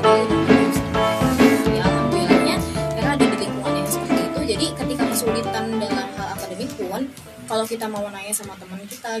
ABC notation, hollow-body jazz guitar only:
X:1
M:4/4
L:1/8
Q:"Swing" 1/4=133
K:Ddor
V:1 name="Hollow-body jazz guitar"
A, E ^C2 z =C z A, | D F E2 z D z C | D F E2 z D z B, | G A G2 z D z B, |
A, D C2 z E z D |]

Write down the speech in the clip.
diri dan berbaur sama mereka gitu. Ya alhamdulillahnya Hera ada di lingkungan yang seperti itu. Jadi ketika kesulitan dalam hal akademik pun kalau kita mau nanya sama teman kita